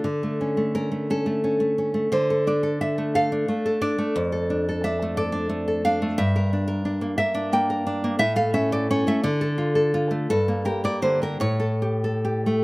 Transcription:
\new Staff \with { instrumentName = "Nylon-string guitar" } { \time 6/8 \key d \minor \tempo 4. = 58 << { a'4 bes'8 a'4. | c''8 d''8 e''8 f''4 d''8~ | d''4 e''8 d''4 f''8 | e''4. e''8 g''4 |
e''16 f''16 e''16 d''16 cis''16 e''16 d''4 r8 | a'8 bes'16 d''16 c''16 bes'16 cis''4. | } \\ { d16 a16 cis'16 a16 cis'16 a16 cis'16 a16 cis'16 a16 cis'16 a16 | d16 a'16 d'16 a'16 d'16 a16 a'16 d'16 a16 a'16 d'16 a16 | f,16 a'16 d'16 a'16 d'16 a16 a'16 d'16 a16 a'16 d'16 a16 | g,16 bes'16 d'16 bes'16 d'16 bes16 bes'16 d'16 bes16 bes'16 d'16 bes16 |
a,16 a'16 cis'16 a'16 cis'16 a16 d16 a'16 f'16 a'16 f'16 a16 | g,16 bes16 g'16 bes16 d16 g'16 a,16 a'16 g'16 a'16 g'16 a16 | } >> }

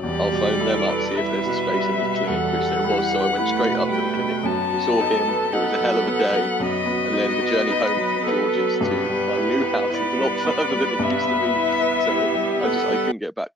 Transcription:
<<
  \new Staff \with { instrumentName = "Violin" } { \time 4/4 \key e \minor \tempo 4 = 55 d''4 e''4 fis''4. g''8 | a''4 fis''4 dis''4. b'8 | b'4 d''4 e''4. fis''8 | }
  \new Staff \with { instrumentName = "Viola" } { \time 4/4 \key e \minor g'8 a'8 b'4 a'8 g'8 b'4 | fis'8 a'4. fis'4 b'8 a'8 | g'4 b'2 g'8 a'8 | }
  \new Staff \with { instrumentName = "Cello" } { \time 4/4 \key e \minor g4 g2 a4 | b4 b4 b2 | b2 b2 | }
  \new Staff \with { instrumentName = "Grand piano" } { \time 4/4 \key e \minor e,16 b,16 e'16 b'16 e'16 b,16 g16 b,16 e,16 g16 e'16 b'16 e'16 b,16 g16 b,16 | fis,16 fis16 dis'16 b'16 dis'16 fis16 b16 fis16 fis,16 b16 dis'16 b'16 dis'16 fis16 b16 fis16 | g,16 g16 e'16 b'16 e'16 g16 b16 g16 g,16 b16 e'16 b'16 e'16 g16 b16 g16 | }
>>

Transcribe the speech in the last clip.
I'll phone them up, see if there's a space in his clinic, which there was. So I went straight up to the clinic, saw him. It was a hell of a day and then the journey home from George's to my new house is a lot further than it used to be. So I just I couldn't get back.